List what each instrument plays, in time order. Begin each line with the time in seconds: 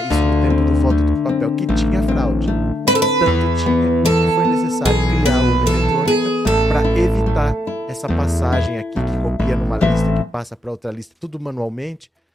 Already playing: twelve-string acoustic guitar F4
0.10 analog synth bass D2, nylon-string guitar D3
0.50 nylon-string guitar C4
0.90 nylon-string guitar A3
1.29 nylon-string guitar C4
1.69 analog synth bass A1, nylon-string guitar A3
2.08 nylon-string guitar C4
2.48 nylon-string guitar A3
2.87 nylon-string guitar C4, twelve-string acoustic guitar B4
2.95 twelve-string acoustic guitar A4
3.02 twelve-string acoustic guitar B4
3.26 analog synth bass E2, nylon-string guitar E3
3.66 nylon-string guitar B3
4.05 nylon-string guitar E3, twelve-string acoustic guitar A4
4.45 nylon-string guitar B3
4.85 analog synth bass B1, nylon-string guitar E3, twelve-string acoustic guitar G#4
5.25 nylon-string guitar B3, twelve-string acoustic guitar B4
5.66 nylon-string guitar E3, twelve-string acoustic guitar A4
6.05 nylon-string guitar B3, twelve-string acoustic guitar G#4
6.45 analog synth bass A1, nylon-string guitar A3, twelve-string acoustic guitar A4
6.84 nylon-string guitar E4
7.26 nylon-string guitar A3
7.67 nylon-string guitar E4
8.08 analog synth bass E2, nylon-string guitar A3
8.52 nylon-string guitar E4
8.96 analog synth bass B1, nylon-string guitar A3
9.39 analog synth bass A1, nylon-string guitar E4
9.81 analog synth bass A1, nylon-string guitar A2 E3 C4 A4 B4 E5